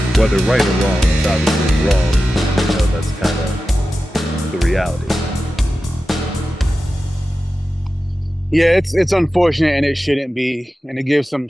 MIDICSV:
0, 0, Header, 1, 3, 480
1, 0, Start_track
1, 0, Tempo, 442152
1, 1114, Time_signature, 4, 2, 24, 8
1, 3516, Tempo, 461894
1, 5436, Tempo, 504202
1, 6876, Tempo, 530973
1, 11243, End_track
2, 0, Start_track
2, 0, Title_t, "Picked electric bass"
2, 0, Program_c, 0, 34
2, 0, Note_on_c, 0, 35, 101
2, 121, Note_off_c, 0, 35, 0
2, 163, Note_on_c, 0, 35, 107
2, 369, Note_off_c, 0, 35, 0
2, 380, Note_on_c, 0, 35, 85
2, 596, Note_off_c, 0, 35, 0
2, 627, Note_on_c, 0, 35, 98
2, 839, Note_off_c, 0, 35, 0
2, 856, Note_on_c, 0, 35, 94
2, 1073, Note_off_c, 0, 35, 0
2, 1111, Note_on_c, 0, 39, 104
2, 1321, Note_off_c, 0, 39, 0
2, 1350, Note_on_c, 0, 39, 94
2, 1561, Note_off_c, 0, 39, 0
2, 1590, Note_on_c, 0, 39, 96
2, 1801, Note_off_c, 0, 39, 0
2, 1832, Note_on_c, 0, 39, 100
2, 2042, Note_off_c, 0, 39, 0
2, 2078, Note_on_c, 0, 35, 91
2, 2285, Note_off_c, 0, 35, 0
2, 2311, Note_on_c, 0, 35, 95
2, 2521, Note_off_c, 0, 35, 0
2, 2544, Note_on_c, 0, 30, 91
2, 2967, Note_off_c, 0, 30, 0
2, 3034, Note_on_c, 0, 30, 87
2, 3378, Note_off_c, 0, 30, 0
2, 3502, Note_on_c, 0, 30, 76
2, 3840, Note_off_c, 0, 30, 0
2, 3987, Note_on_c, 0, 30, 79
2, 4323, Note_off_c, 0, 30, 0
2, 4460, Note_on_c, 0, 39, 79
2, 4804, Note_off_c, 0, 39, 0
2, 4955, Note_on_c, 0, 28, 85
2, 5125, Note_off_c, 0, 28, 0
2, 5194, Note_on_c, 0, 28, 83
2, 5369, Note_off_c, 0, 28, 0
2, 5423, Note_on_c, 0, 28, 79
2, 5593, Note_off_c, 0, 28, 0
2, 5669, Note_on_c, 0, 28, 80
2, 5835, Note_off_c, 0, 28, 0
2, 5919, Note_on_c, 0, 28, 80
2, 6082, Note_off_c, 0, 28, 0
2, 6137, Note_on_c, 0, 28, 73
2, 6310, Note_off_c, 0, 28, 0
2, 6393, Note_on_c, 0, 28, 70
2, 6564, Note_off_c, 0, 28, 0
2, 6631, Note_on_c, 0, 28, 70
2, 6807, Note_off_c, 0, 28, 0
2, 6885, Note_on_c, 0, 30, 79
2, 10034, Note_off_c, 0, 30, 0
2, 11243, End_track
3, 0, Start_track
3, 0, Title_t, "Drums"
3, 161, Note_on_c, 9, 36, 115
3, 167, Note_on_c, 9, 51, 115
3, 270, Note_off_c, 9, 36, 0
3, 275, Note_off_c, 9, 51, 0
3, 416, Note_on_c, 9, 51, 88
3, 525, Note_off_c, 9, 51, 0
3, 643, Note_on_c, 9, 51, 110
3, 650, Note_on_c, 9, 38, 112
3, 752, Note_off_c, 9, 51, 0
3, 759, Note_off_c, 9, 38, 0
3, 880, Note_on_c, 9, 51, 84
3, 988, Note_off_c, 9, 51, 0
3, 1109, Note_on_c, 9, 51, 127
3, 1116, Note_on_c, 9, 36, 119
3, 1218, Note_off_c, 9, 51, 0
3, 1225, Note_off_c, 9, 36, 0
3, 1346, Note_on_c, 9, 51, 78
3, 1454, Note_off_c, 9, 51, 0
3, 1591, Note_on_c, 9, 51, 113
3, 1598, Note_on_c, 9, 38, 120
3, 1700, Note_off_c, 9, 51, 0
3, 1706, Note_off_c, 9, 38, 0
3, 1830, Note_on_c, 9, 51, 82
3, 1833, Note_on_c, 9, 36, 84
3, 1939, Note_off_c, 9, 51, 0
3, 1941, Note_off_c, 9, 36, 0
3, 2074, Note_on_c, 9, 36, 114
3, 2074, Note_on_c, 9, 51, 112
3, 2182, Note_off_c, 9, 36, 0
3, 2183, Note_off_c, 9, 51, 0
3, 2312, Note_on_c, 9, 36, 83
3, 2316, Note_on_c, 9, 51, 82
3, 2421, Note_off_c, 9, 36, 0
3, 2425, Note_off_c, 9, 51, 0
3, 2560, Note_on_c, 9, 38, 71
3, 2669, Note_off_c, 9, 38, 0
3, 2798, Note_on_c, 9, 38, 107
3, 2907, Note_off_c, 9, 38, 0
3, 2921, Note_on_c, 9, 38, 96
3, 3030, Note_off_c, 9, 38, 0
3, 3034, Note_on_c, 9, 42, 81
3, 3035, Note_on_c, 9, 36, 110
3, 3142, Note_off_c, 9, 42, 0
3, 3143, Note_off_c, 9, 36, 0
3, 3284, Note_on_c, 9, 42, 56
3, 3393, Note_off_c, 9, 42, 0
3, 3517, Note_on_c, 9, 42, 73
3, 3523, Note_on_c, 9, 38, 99
3, 3621, Note_off_c, 9, 42, 0
3, 3627, Note_off_c, 9, 38, 0
3, 3754, Note_on_c, 9, 42, 55
3, 3858, Note_off_c, 9, 42, 0
3, 3982, Note_on_c, 9, 42, 82
3, 3985, Note_on_c, 9, 36, 96
3, 4086, Note_off_c, 9, 42, 0
3, 4089, Note_off_c, 9, 36, 0
3, 4226, Note_on_c, 9, 42, 62
3, 4330, Note_off_c, 9, 42, 0
3, 4463, Note_on_c, 9, 42, 82
3, 4469, Note_on_c, 9, 38, 110
3, 4567, Note_off_c, 9, 42, 0
3, 4573, Note_off_c, 9, 38, 0
3, 4705, Note_on_c, 9, 42, 59
3, 4809, Note_off_c, 9, 42, 0
3, 4941, Note_on_c, 9, 42, 84
3, 4948, Note_on_c, 9, 36, 112
3, 5045, Note_off_c, 9, 42, 0
3, 5052, Note_off_c, 9, 36, 0
3, 5200, Note_on_c, 9, 42, 51
3, 5304, Note_off_c, 9, 42, 0
3, 5446, Note_on_c, 9, 42, 74
3, 5451, Note_on_c, 9, 38, 99
3, 5541, Note_off_c, 9, 42, 0
3, 5547, Note_off_c, 9, 38, 0
3, 5691, Note_on_c, 9, 42, 54
3, 5786, Note_off_c, 9, 42, 0
3, 5913, Note_on_c, 9, 36, 97
3, 5913, Note_on_c, 9, 42, 66
3, 6008, Note_off_c, 9, 36, 0
3, 6008, Note_off_c, 9, 42, 0
3, 6154, Note_on_c, 9, 42, 51
3, 6249, Note_off_c, 9, 42, 0
3, 6390, Note_on_c, 9, 42, 68
3, 6396, Note_on_c, 9, 38, 98
3, 6486, Note_off_c, 9, 42, 0
3, 6491, Note_off_c, 9, 38, 0
3, 6636, Note_on_c, 9, 42, 51
3, 6731, Note_off_c, 9, 42, 0
3, 6884, Note_on_c, 9, 36, 82
3, 6887, Note_on_c, 9, 43, 81
3, 6887, Note_on_c, 9, 46, 71
3, 6974, Note_off_c, 9, 36, 0
3, 6978, Note_off_c, 9, 43, 0
3, 6978, Note_off_c, 9, 46, 0
3, 11243, End_track
0, 0, End_of_file